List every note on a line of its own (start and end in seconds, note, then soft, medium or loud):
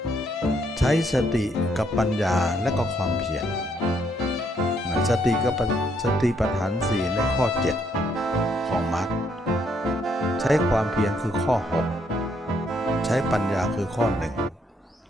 0.04 0.20 C2 medium
0.04 0.21 C3 medium
0.04 0.21 E3 medium
0.04 0.22 G3 medium
0.04 0.22 C4 medium
0.04 0.22 E4 medium
0.04 0.28 D5 medium
0.26 0.47 E5 medium
0.42 0.58 D2 loud
0.42 0.51 D3 medium
0.42 0.51 A3 medium
0.42 0.51 D4 medium
0.42 0.51 F4 medium
0.42 0.64 F5 medium
0.63 1.36 D5 medium
0.80 0.96 A1 medium
0.80 0.97 D3 medium
0.80 0.97 A3 medium
0.80 0.97 D4 medium
0.80 0.97 F4 medium
1.17 1.33 D2 medium
1.17 1.34 D3 medium
1.17 1.34 A3 medium
1.17 1.34 D4 medium
1.17 1.34 F4 medium
1.36 1.53 D#2 medium
1.54 1.70 F2 loud
1.54 1.63 C3 medium
1.54 1.63 F3 medium
1.54 1.63 A3 medium
1.54 1.63 C4 medium
1.54 1.64 F4 medium
1.54 1.76 C5 medium
1.75 1.95 B4 medium
1.91 2.07 C2 medium
1.91 2.08 C3 medium
1.91 2.08 F3 medium
1.91 2.08 A3 medium
1.91 2.08 C4 medium
1.91 2.09 F4 medium
1.91 2.13 C5 medium
2.12 2.29 D5 medium
2.28 2.45 F2 medium
2.28 2.46 C3 medium
2.28 2.46 F3 medium
2.28 2.46 A3 medium
2.28 2.46 C4 medium
2.28 2.46 F4 medium
2.28 2.50 E5 medium
2.48 2.66 F1 medium
2.48 2.69 F5 medium
2.66 2.82 G1 loud
2.66 2.75 G3 medium
2.66 2.75 C4 medium
2.66 2.76 E4 medium
2.66 3.44 E5 medium
3.03 3.20 G1 medium
3.03 3.21 G3 medium
3.03 3.21 C4 medium
3.03 3.22 E4 medium
3.42 3.58 G1 medium
3.42 3.59 B2 medium
3.42 3.59 D3 medium
3.42 3.59 G3 medium
3.42 3.59 B3 medium
3.42 3.60 G4 medium
3.42 3.71 G5 medium
3.61 3.80 D#2 medium
3.79 3.96 F2 medium
3.79 3.89 C3 medium
3.79 3.89 F3 medium
3.79 3.90 A3 medium
3.79 3.97 A3 medium
3.79 3.97 C4 medium
3.79 3.90 C4 medium
3.79 3.90 F4 medium
3.79 3.97 F4 medium
3.79 4.01 D5 medium
3.99 4.21 C5 medium
4.19 4.35 C2 medium
4.19 4.36 C3 medium
4.19 4.36 F3 medium
4.19 4.35 A3 soft
4.19 4.36 A3 medium
4.19 4.35 C4 soft
4.19 4.36 C4 medium
4.19 4.35 F4 medium
4.19 4.36 F4 medium
4.19 4.40 D5 medium
4.39 4.57 E5 medium
4.57 4.73 F2 medium
4.57 4.74 C3 medium
4.57 4.74 F3 medium
4.57 4.74 A3 medium
4.57 4.73 A3 soft
4.57 4.74 C4 medium
4.57 4.73 C4 soft
4.57 4.74 F4 medium
4.57 4.73 F4 medium
4.57 4.78 F5 medium
4.77 4.96 G5 medium
4.94 5.10 F#1 loud
4.94 5.03 D3 medium
4.94 5.10 A3 medium
4.94 5.04 A3 medium
4.94 5.10 D4 medium
4.94 5.04 D4 medium
4.94 5.10 F#4 medium
4.94 5.04 F#4 medium
4.94 5.71 F#5 loud
5.31 5.48 F#1 medium
5.31 5.48 D3 medium
5.31 5.48 A3 medium
5.31 5.48 D4 medium
5.31 5.48 D4 soft
5.31 5.48 F#4 medium
5.68 5.84 F#1 medium
5.68 5.85 D3 medium
5.68 5.85 A3 medium
5.68 5.85 D4 medium
5.68 5.85 D4 soft
5.68 5.85 F#4 medium
5.68 5.97 A5 medium
6.05 6.21 G1 loud
6.05 6.14 B2 medium
6.05 6.15 D3 medium
6.05 6.15 G3 medium
6.05 6.22 B3 medium
6.05 6.15 B3 medium
6.05 6.22 D4 medium
6.05 6.22 G4 medium
6.05 6.15 G4 medium
6.43 6.59 D2 medium
6.43 6.60 B2 medium
6.43 6.60 D3 medium
6.43 6.60 G3 medium
6.43 6.59 B3 medium
6.43 6.60 B3 medium
6.43 6.59 D4 soft
6.43 6.59 G4 medium
6.43 6.60 G4 medium
6.62 6.83 C5 medium
6.80 6.96 G1 medium
6.80 6.97 B2 medium
6.80 6.97 D3 medium
6.80 6.97 G3 medium
6.80 6.96 B3 medium
6.80 6.97 B3 medium
6.80 6.96 D4 soft
6.80 6.96 G4 medium
6.80 6.98 G4 medium
6.80 7.01 D5 medium
6.99 7.17 A#1 medium
6.99 8.13 E5 loud
7.17 7.33 C2 loud
7.17 7.26 C3 medium
7.17 7.26 E3 medium
7.17 7.27 G3 medium
7.17 7.26 C4 medium
7.17 7.34 C4 medium
7.17 7.34 E4 medium
7.17 7.27 E4 medium
7.17 7.34 G4 medium
7.55 7.71 G1 medium
7.55 7.72 C3 medium
7.55 7.72 E3 medium
7.55 7.72 G3 medium
7.55 7.71 C4 medium
7.55 7.72 C4 medium
7.55 7.71 E4 soft
7.55 7.72 E4 medium
7.55 7.71 G4 medium
7.93 8.10 E2 medium
7.93 8.11 B2 medium
7.93 8.11 D3 medium
7.93 8.11 G#3 medium
7.93 8.11 B3 medium
7.93 8.10 D4 medium
7.93 8.10 E4 soft
7.93 8.11 E4 medium
7.93 8.10 G#4 medium
8.15 9.06 A3 medium
8.15 9.06 C4 medium
8.15 9.12 E4 medium
8.32 8.49 A1 medium
8.32 8.41 E3 medium
8.32 8.48 A3 medium
8.32 8.41 A3 medium
8.32 8.49 C4 medium
8.32 8.42 C4 medium
8.32 8.49 E4 medium
8.32 8.42 E4 medium
8.70 8.86 E1 medium
8.70 8.87 E3 medium
8.70 8.88 A3 medium
8.70 8.87 A3 soft
8.70 8.88 C4 medium
8.70 8.87 C4 soft
8.70 8.88 E4 medium
8.70 8.87 E4 soft
9.09 9.24 A1 medium
9.09 9.26 E3 medium
9.09 9.25 A3 soft
9.09 9.26 A3 medium
9.09 9.27 A3 medium
9.09 9.25 C4 soft
9.09 9.26 C4 medium
9.09 9.25 E4 medium
9.09 9.26 E4 medium
9.28 9.45 B3 medium
9.46 9.62 F2 medium
9.46 9.55 C3 medium
9.46 9.55 F3 medium
9.46 10.00 F3 medium
9.46 9.62 A3 medium
9.46 9.55 A3 medium
9.46 10.00 A3 medium
9.46 9.62 C4 medium
9.46 9.55 C4 medium
9.46 9.65 C4 medium
9.46 9.62 F4 medium
9.46 9.55 F4 medium
9.66 9.85 D4 medium
9.84 9.99 C2 medium
9.84 10.00 C3 medium
9.84 10.00 F3 medium
9.84 9.99 A3 soft
9.84 10.00 A3 medium
9.84 9.99 C4 soft
9.84 10.01 C4 medium
9.84 9.93 E4 medium
9.84 10.00 F4 soft
9.84 10.01 F4 medium
10.02 10.40 A3 medium
10.02 10.55 C4 medium
10.02 10.37 F4 loud
10.20 10.36 F2 medium
10.20 10.37 C3 medium
10.20 10.37 F3 medium
10.20 10.37 A3 medium
10.20 10.37 A3 soft
10.20 10.38 C4 medium
10.20 10.37 C4 soft
10.20 10.38 F4 medium
10.20 10.37 F4 medium
10.40 11.30 F3 medium
10.40 11.30 A3 medium
10.40 11.29 D4 medium
10.58 10.74 F2 medium
10.58 10.67 D3 medium
10.58 10.74 A3 medium
10.58 10.67 A3 medium
10.58 10.74 D4 medium
10.58 10.67 D4 medium
10.58 10.74 F4 medium
10.58 10.67 F4 medium
10.95 11.11 F2 medium
10.95 11.12 D3 medium
10.95 11.11 A3 soft
10.95 11.12 A3 medium
10.95 11.11 D4 soft
10.95 11.13 D4 medium
10.95 11.11 F4 medium
10.95 11.13 F4 medium
11.32 11.48 F2 medium
11.32 11.50 D3 medium
11.32 11.50 A3 medium
11.32 11.49 A3 soft
11.32 11.50 A3 medium
11.32 11.49 D4 soft
11.32 11.50 D4 medium
11.32 11.49 F4 medium
11.32 11.50 F4 medium
11.51 11.70 D2 medium
11.51 12.06 E3 medium
11.51 12.07 G#3 medium
11.51 11.87 B3 medium
11.71 11.87 E2 medium
11.71 11.80 B2 medium
11.71 11.80 E3 medium
11.71 11.87 G#3 medium
11.71 11.80 G#3 medium
11.71 11.87 B3 medium
11.71 11.81 B3 medium
11.71 11.87 E4 medium
11.71 11.81 E4 medium
11.90 11.98 C4 medium
12.09 12.25 B1 medium
12.09 12.26 B2 medium
12.09 12.26 E3 medium
12.09 12.64 E3 medium
12.09 12.25 G#3 soft
12.09 12.26 G#3 medium
12.09 12.64 G#3 medium
12.09 12.25 B3 soft
12.09 12.26 B3 medium
12.09 12.45 B3 medium
12.09 12.25 E4 medium
12.09 12.26 E4 medium
12.47 12.63 E2 medium
12.47 12.64 B2 medium
12.47 12.65 E3 medium
12.47 12.63 G#3 soft
12.47 12.65 G#3 medium
12.47 12.64 B3 soft
12.47 12.65 B3 medium
12.47 12.64 E4 soft
12.47 12.65 E4 medium
12.66 12.85 G1 soft
12.66 13.59 A3 medium
12.66 13.59 C4 medium
12.66 13.57 E4 medium
12.85 13.02 A1 medium
12.85 12.94 E3 medium
12.85 12.95 A3 medium
12.85 13.02 A3 medium
12.85 12.95 C4 medium
12.85 13.02 C4 medium
12.85 12.95 E4 medium
12.85 13.02 E4 medium
13.23 13.40 E1 medium
13.23 13.40 E3 medium
13.23 13.40 A3 medium
13.23 13.40 A3 soft
13.23 13.40 C4 medium
13.23 13.40 C4 soft
13.23 13.41 E4 medium
13.23 13.40 E4 soft
13.61 13.77 A1 medium
13.61 13.78 E3 medium
13.61 13.78 A3 medium
13.61 13.78 A3 soft
13.61 13.70 A3 medium
13.61 13.79 C4 medium
13.61 13.78 C4 soft
13.61 13.79 E4 medium
13.61 13.78 E4 medium
13.80 13.99 A1 soft
13.80 13.98 B3 medium
13.99 14.15 B1 medium
13.99 14.08 B2 medium
13.99 14.08 D3 medium
13.99 14.49 F3 medium
13.99 14.15 B3 medium
13.99 14.08 B3 medium
13.99 14.19 C4 medium
13.99 14.15 D4 medium
13.99 14.08 D4 medium
13.99 14.15 F4 medium
13.99 14.08 F4 medium
14.18 14.26 D4 medium
14.36 14.49 F1 medium
14.36 14.49 B2 medium
14.36 14.49 D3 medium
14.36 14.49 B3 soft
14.36 14.49 B3 medium
14.36 14.49 D4 soft
14.36 14.49 D4 medium
14.36 14.45 E4 medium
14.36 14.49 F4 medium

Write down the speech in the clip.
ใช้สติกับปัญญาและก็ความเพียรนะสติกับสติปัฏฐานสี่ในข้อ 7 ของมรรค ใช้ความเพียรคือข้อ 6 ใช้ปัญญาคือข้อหนึ่ง